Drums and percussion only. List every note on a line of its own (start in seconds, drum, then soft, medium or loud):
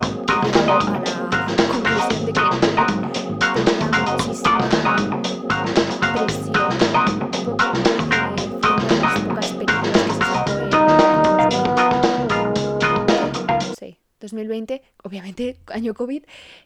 0.03 kick loud
0.03 closed hi-hat medium
0.28 kick loud
0.28 closed hi-hat medium
0.28 muted conga soft
0.43 kick medium
0.43 snare soft
0.54 snare loud
0.54 clap loud
0.54 closed hi-hat medium
0.54 muted conga soft
0.69 high conga medium
0.69 low conga medium
0.80 kick loud
0.80 closed hi-hat medium
0.80 high conga medium
0.96 low conga medium
1.06 closed hi-hat medium
1.06 muted conga soft
1.06 high conga medium
1.32 kick loud
1.32 closed hi-hat medium
1.47 snare soft
1.47 high conga medium
1.58 snare loud
1.58 clap medium
1.58 closed hi-hat loud
1.58 muted conga soft
1.73 closed hi-hat medium
1.84 kick medium
1.84 open hi-hat medium
1.84 muted conga soft
1.98 closed hi-hat soft
2.10 kick loud
2.10 closed hi-hat medium
2.10 muted conga soft
2.35 kick loud
2.35 closed hi-hat medium
2.50 snare soft
2.62 snare loud
2.62 clap medium
2.62 closed hi-hat medium
2.62 muted conga soft
2.77 high conga medium
2.77 low conga medium
2.88 kick medium
2.88 closed hi-hat medium
2.88 muted conga soft
2.88 high conga medium
3.04 low conga medium
3.14 closed hi-hat medium
3.14 high conga medium
3.41 closed hi-hat medium
3.41 muted conga soft
3.55 snare soft
3.55 high conga medium
3.66 snare loud
3.66 clap medium
3.66 closed hi-hat medium
3.81 kick medium
3.81 closed hi-hat medium
3.93 closed hi-hat medium
4.06 closed hi-hat medium
4.19 kick loud
4.19 closed hi-hat loud
4.19 muted conga soft
4.44 kick loud
4.44 closed hi-hat medium
4.44 muted conga soft
4.60 kick medium
4.60 snare soft
4.71 snare loud
4.71 clap medium
4.71 closed hi-hat medium
4.71 muted conga soft
4.86 high conga medium
4.86 low conga medium
4.97 kick medium
4.97 closed hi-hat medium
4.97 muted conga soft
4.97 high conga medium
5.12 low conga medium
5.24 closed hi-hat medium
5.24 high conga medium
5.50 kick loud
5.50 closed hi-hat medium
5.50 muted conga soft
5.64 snare soft
5.64 high conga medium
5.76 snare loud
5.76 clap medium
5.76 closed hi-hat loud
5.91 closed hi-hat medium
6.01 kick medium
6.01 closed hi-hat medium
6.01 muted conga soft
6.16 closed hi-hat soft
6.28 kick loud
6.28 closed hi-hat loud
6.54 kick loud
6.54 closed hi-hat medium
6.54 muted conga soft
6.69 snare soft
6.80 snare loud
6.80 clap medium
6.80 closed hi-hat loud
6.94 high conga medium
6.94 low conga medium
7.07 kick medium
7.07 closed hi-hat medium
7.07 muted conga soft
7.07 high conga medium
7.21 low conga medium
7.33 closed hi-hat medium
7.33 high conga medium
7.59 closed hi-hat medium
7.59 muted conga soft
7.73 snare soft
7.73 high conga medium
7.85 snare loud
7.85 clap medium
7.85 closed hi-hat loud
7.99 kick loud
7.99 closed hi-hat medium
8.10 closed hi-hat medium
8.10 muted conga soft
8.38 kick loud
8.38 closed hi-hat medium
8.63 kick medium
8.63 closed hi-hat medium
8.78 kick medium
8.78 snare soft
8.90 snare loud
8.90 clap loud
8.90 closed hi-hat medium
9.04 high conga medium
9.04 low conga medium
9.16 kick medium
9.16 closed hi-hat medium
9.16 high conga medium
9.30 low conga medium
9.42 closed hi-hat medium
9.42 muted conga soft
9.42 high conga medium
9.68 kick loud
9.68 closed hi-hat medium
9.68 muted conga soft
9.82 snare soft
9.82 high conga medium
9.94 snare loud
9.94 clap medium
9.94 closed hi-hat medium
9.94 muted conga soft
10.09 closed hi-hat medium
10.19 kick medium
10.19 open hi-hat medium
10.19 muted conga soft
10.34 closed hi-hat soft
10.46 kick loud
10.46 closed hi-hat medium
10.46 muted conga soft
10.46 low conga medium
10.71 kick loud
10.71 closed hi-hat medium
10.87 snare soft
10.98 snare loud
10.98 closed hi-hat loud
10.98 muted conga soft
11.12 high conga medium
11.12 low conga medium
11.24 kick medium
11.24 closed hi-hat medium
11.24 muted conga soft
11.24 high conga medium
11.39 low conga medium
11.51 closed hi-hat medium
11.51 muted conga soft
11.51 high conga medium
11.65 kick loud
11.77 closed hi-hat medium
11.77 muted conga soft
11.90 kick loud
11.90 snare soft
11.90 high conga medium
12.03 snare loud
12.03 closed hi-hat medium
12.03 muted conga soft
12.29 kick medium
12.29 closed hi-hat medium
12.55 kick loud
12.55 closed hi-hat loud
12.55 low conga medium
12.80 kick loud
12.80 closed hi-hat medium
12.96 kick medium
13.08 snare loud
13.08 closed hi-hat medium
13.23 high conga medium
13.23 low conga medium
13.34 closed hi-hat medium
13.34 high conga medium
13.49 kick medium
13.49 low conga medium
13.60 closed hi-hat medium
13.60 high conga medium